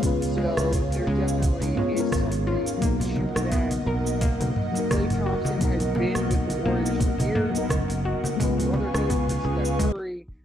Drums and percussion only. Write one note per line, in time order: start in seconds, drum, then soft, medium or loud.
0.03 kick loud
0.03 open hi-hat medium
0.03 cabasa medium
0.22 open hi-hat soft
0.22 cabasa soft
0.57 cross-stick medium
0.57 open hi-hat soft
0.57 cabasa medium
0.72 kick loud
0.72 open hi-hat medium
0.72 cabasa medium
0.92 open hi-hat soft
0.92 cabasa soft
1.28 cabasa medium
1.42 kick loud
1.42 open hi-hat medium
1.42 cabasa medium
1.62 open hi-hat soft
1.62 cabasa soft
1.77 mid tom medium
1.97 open hi-hat soft
1.97 cabasa medium
2.12 kick loud
2.12 cross-stick medium
2.12 open hi-hat medium
2.12 cabasa medium
2.32 open hi-hat soft
2.32 cabasa soft
2.66 open hi-hat soft
2.66 cabasa medium
2.82 kick loud
2.82 open hi-hat medium
2.82 cabasa medium
3.00 open hi-hat soft
3.00 low conga medium
3.00 cabasa soft
3.16 high conga medium
3.36 cross-stick medium
3.36 open hi-hat soft
3.36 cabasa medium
3.52 kick loud
3.52 open hi-hat medium
3.52 cabasa medium
3.71 open hi-hat soft
3.71 high conga medium
3.71 cabasa soft
4.07 cabasa medium
4.21 kick loud
4.21 open hi-hat medium
4.21 low conga medium
4.21 cabasa medium
4.41 open hi-hat soft
4.41 high conga medium
4.41 cabasa soft
4.56 mid tom medium
4.75 open hi-hat soft
4.75 cabasa medium
4.91 kick loud
4.91 cross-stick medium
4.91 open hi-hat medium
4.91 high conga medium
4.91 cabasa medium
5.10 mid tom medium
5.10 open hi-hat soft
5.10 cabasa soft
5.45 high conga loud
5.45 cabasa medium
5.61 kick loud
5.61 open hi-hat medium
5.61 cabasa medium
5.80 open hi-hat soft
5.80 low conga medium
5.80 cabasa soft
5.95 high conga medium
6.15 cross-stick medium
6.15 open hi-hat soft
6.15 cabasa medium
6.31 kick loud
6.31 open hi-hat medium
6.31 cabasa medium
6.50 open hi-hat soft
6.50 high conga medium
6.50 cabasa soft
6.86 cabasa medium
7.00 kick loud
7.00 open hi-hat medium
7.00 low conga medium
7.00 cabasa medium
7.20 open hi-hat soft
7.20 high conga medium
7.20 cabasa soft
7.36 mid tom medium
7.55 open hi-hat soft
7.55 cabasa medium
7.69 kick loud
7.69 cross-stick medium
7.69 open hi-hat medium
7.69 high conga medium
7.69 cabasa medium
7.90 open hi-hat soft
7.90 cabasa soft
8.24 open hi-hat soft
8.24 high conga loud
8.24 cabasa medium
8.40 kick loud
8.40 open hi-hat medium
8.40 cabasa medium
8.59 open hi-hat soft
8.59 low conga medium
8.59 cabasa soft
8.74 high conga medium
8.95 cross-stick medium
8.95 open hi-hat soft
8.95 cabasa medium
9.10 kick loud
9.10 open hi-hat medium
9.10 cabasa medium
9.29 open hi-hat soft
9.29 high conga medium
9.29 cabasa soft
9.65 cabasa medium
9.79 kick loud
9.79 open hi-hat medium
9.79 low conga medium
9.79 cabasa medium